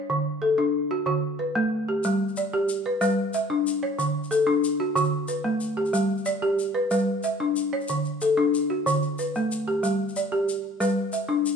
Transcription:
Already playing: balafon C#5
0.10 balafon D3
0.42 balafon A4
0.58 balafon D4
0.91 balafon F#4
1.06 balafon D3 F#4
1.39 balafon B4
1.55 balafon A3
1.89 balafon G4
2.03 balafon G3, shaker
2.28 shaker
2.37 balafon D5, shaker
2.54 balafon G4
2.69 shaker
2.86 balafon B4
3.01 balafon G3 B4, shaker
3.33 balafon E5, shaker
3.50 balafon D4
3.67 shaker
3.83 balafon C#5
3.99 balafon D3, shaker
4.23 shaker
4.31 balafon A4, shaker
4.47 balafon D4
4.64 shaker
4.80 balafon F#4
4.96 balafon D3 F#4, shaker
5.04 shaker
5.28 balafon B4, shaker
5.44 balafon A3
5.60 shaker
5.77 balafon G4
5.85 shaker
5.93 balafon G3, shaker
6.18 shaker
6.26 balafon D5, shaker
6.42 balafon G4
6.59 shaker
6.75 balafon B4
6.91 balafon G3 B4, shaker
7.23 balafon E5, shaker
7.40 balafon D4
7.56 shaker
7.73 balafon C#5
7.81 shaker
7.88 balafon D3, shaker
8.05 shaker
8.21 balafon A4, shaker
8.37 balafon D4
8.54 shaker
8.70 balafon F#4
8.86 balafon D3, shaker
8.94 shaker
9.03 shaker
9.19 balafon B4, shaker
9.35 balafon A3, shaker
9.52 shaker
9.68 balafon G4
9.83 balafon G3, shaker
10.09 shaker
10.16 balafon D5, shaker
10.32 balafon G4
10.49 shaker
10.80 balafon G3 B4, shaker
11.12 balafon E5, shaker
11.29 balafon D4
11.46 shaker

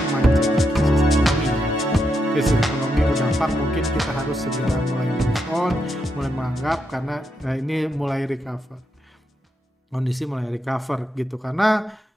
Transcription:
Already playing: ambient pad D3 A3 E4 F#4 C#5, tine electric piano A3 D4 E4 C#5
0.08 shaker
0.21 upright bass D2, tine electric piano A3 D4 E4, low conga
0.27 tine electric piano C#5
0.43 shaker
0.58 kick, shaker
0.75 upright bass D2, shaker
1.11 shaker
1.26 upright bass A1, kick, clap, shaker
1.45 shaker
1.79 shaker
1.92 upright bass D2, tine electric piano A3 D4 E4, kick, shaker
1.98 tine electric piano C#5
2.14 shaker
2.46 upright bass A1, low conga, shaker
2.63 kick, clap, shaker
2.82 shaker
2.94 upright bass D2, tine electric piano A3 D4 E4
3.01 tine electric piano C#5
3.16 shaker
3.31 kick, shaker
3.48 upright bass D2, shaker
3.84 shaker
3.99 upright bass A1, kick, clap, shaker
4.18 shaker
4.52 shaker
4.64 upright bass D2, tine electric piano F#3 D4, kick
4.68 ambient pad B3, tine electric piano E4 B4, shaker
4.87 shaker
5.19 upright bass A1, low conga, shaker
5.36 kick, clap, shaker
5.55 shaker
5.67 upright bass D2, tine electric piano F#3 D4, low conga
5.71 tine electric piano E4 B4
5.89 shaker
6.04 kick, shaker
6.21 upright bass D2, shaker
6.56 shaker
6.72 upright bass A1, kick, clap, shaker
6.90 shaker
7.24 shaker
7.37 upright bass D2, tine electric piano F#3 D4 E4, kick, shaker
7.43 tine electric piano B4
7.58 shaker
7.91 upright bass A1, low conga, shaker
8.08 kick, clap, shaker
8.26 shaker
8.40 upright bass D2, tine electric piano F#3 D4, low conga
8.44 tine electric piano E4 B4
8.60 shaker
8.76 kick, shaker
8.93 upright bass D2, shaker
9.29 shaker
9.42 upright bass D2, tine electric piano F#3 D4 E4 E5, kick, clap
9.46 shaker
9.63 shaker
9.97 shaker

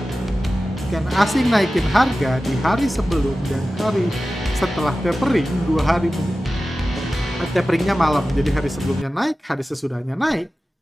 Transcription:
0.10 picked electric bass B1, overdriven electric guitar B2 F#3, closed hi-hat
0.28 kick
0.44 picked electric bass F#2, overdriven electric guitar B2 F#3, kick, closed hi-hat
0.77 picked electric bass C#2, overdriven electric guitar B2 F#3, closed hi-hat
1.11 picked electric bass D2, overdriven electric guitar D3 A3 D4, snare, closed hi-hat
1.45 picked electric bass G2, overdriven electric guitar D3 A3 D4, closed hi-hat
1.78 picked electric bass B1, overdriven electric guitar B2 F#3 B3, kick, closed hi-hat
2.11 picked electric bass B1, overdriven electric guitar B2 F#3, closed hi-hat
2.45 picked electric bass B1, overdriven electric guitar B2 F#3, snare, closed hi-hat
2.77 picked electric bass B1, overdriven electric guitar B2 F#3, closed hi-hat
2.95 kick
3.10 picked electric bass B1, overdriven electric guitar B2 F#3, kick, closed hi-hat
3.45 picked electric bass F#2, overdriven electric guitar B2 F#3, closed hi-hat
3.77 picked electric bass A2, overdriven electric guitar B2 F#3, snare, closed hi-hat
4.10 picked electric bass B1, overdriven electric guitar B2 F#3 B3, closed hi-hat
4.44 picked electric bass B1, overdriven electric guitar B2 F#3 B3, kick, closed hi-hat
4.78 picked electric bass B1, overdriven electric guitar B2 F#3, closed hi-hat
5.12 picked electric bass B1, overdriven electric guitar B2 F#3, snare, closed hi-hat
5.45 picked electric bass B1, overdriven electric guitar B2 F#3, closed hi-hat
5.79 picked electric bass F#2, overdriven electric guitar B2 F#3, kick, closed hi-hat
6.13 picked electric bass F#2, overdriven electric guitar B2 F#3, closed hi-hat
6.46 picked electric bass E1, overdriven electric guitar E2 B2 E3, kick
6.79 picked electric bass A#1, overdriven electric guitar E2 B2 E3, kick
6.97 snare
7.13 picked electric bass B1, overdriven electric guitar B2 F#3 B3, kick, closed hi-hat, splash
7.46 picked electric bass B1, overdriven electric guitar B2 F#3, closed hi-hat
7.79 picked electric bass B1, overdriven electric guitar B2 F#3, snare, closed hi-hat
8.13 picked electric bass B1, overdriven electric guitar B2 F#3, closed hi-hat
8.30 kick
8.46 picked electric bass B1, overdriven electric guitar B2 F#3, kick, closed hi-hat
8.80 picked electric bass F#2, overdriven electric guitar B2 F#3, snare, closed hi-hat

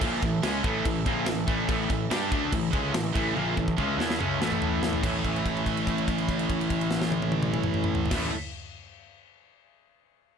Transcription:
Already playing: accordion C#4 A4 E5 A5
0.01 picked electric bass A#1, distorted electric guitar A#2 F3 A#3, kick, crash
0.23 picked electric bass A1, distorted electric guitar A2 E3, kick, crash
0.43 picked electric bass C#2, distorted electric guitar C#3 G#3 C#4, snare, crash
0.64 picked electric bass A1, distorted electric guitar A2 E3 A3, kick, crash
0.85 picked electric bass A1, distorted electric guitar A2 E3, kick, crash
1.06 picked electric bass A#1, distorted electric guitar A#2 F3 A#3, kick, crash
1.26 picked electric bass A1, distorted electric guitar A2 E3, snare, crash
1.48 picked electric bass A1, distorted electric guitar A2 E3 A3, kick, crash
1.69 picked electric bass A1, distorted electric guitar A2 E3 A3, kick, crash
1.90 picked electric bass A1, distorted electric guitar A2 E3, kick, crash
2.11 picked electric bass G2, distorted electric guitar G3 D4 G4, snare, crash
2.31 picked electric bass D2, distorted electric guitar D3 A3 D4, kick, crash
2.52 picked electric bass A1, distorted electric guitar A2 E3, kick, crash
2.73 picked electric bass C#2, distorted electric guitar C#3 G#3 C#4, kick, crash
2.94 picked electric bass A1, distorted electric guitar A2 E3, snare, crash
3.15 picked electric bass A1, distorted electric guitar A2 E3 A3, kick, crash
3.36 picked electric bass A#1, distorted electric guitar A#2 F3 A#3, high tom
3.57 picked electric bass A1, distorted electric guitar A2 E3, kick
3.68 kick
3.78 picked electric bass C#2, distorted electric guitar C#3 G#3 C#4, kick
3.98 picked electric bass E2, distorted electric guitar E3 B3 E4, snare
4.10 snare
4.20 picked electric bass C#2, distorted electric guitar C#3 G#3 C#4, mid tom
4.41 picked electric bass A1, distorted electric guitar A2 E3 A3, snare
4.52 mid tom
4.62 floor tom
4.83 snare
4.93 floor tom
5.03 picked electric bass A1, distorted electric guitar A2 E3 A3 C#4 E4, accordion A3 C#4 E4 C#5 E5, kick, crash
5.25 kick, crash
5.36 crash
5.46 kick, crash
5.57 crash
5.66 kick, crash
5.77 crash
5.87 kick, crash
5.98 crash
6.08 kick, crash
6.18 crash
6.29 kick, crash
6.39 crash
6.50 kick, crash
6.61 crash
6.70 kick, crash
6.81 crash
6.91 snare
7.02 snare
7.12 high tom
7.22 high tom
7.32 high tom
7.43 mid tom
7.54 mid tom
7.63 mid tom
7.74 mid tom
7.84 mid tom
7.95 floor tom
8.06 floor tom
8.10 picked electric bass A1, distorted electric guitar A2 E3 A3 C#4, accordion A3 C#4 E4 C#5 E5, kick, snare, crash
8.15 distorted electric guitar E4

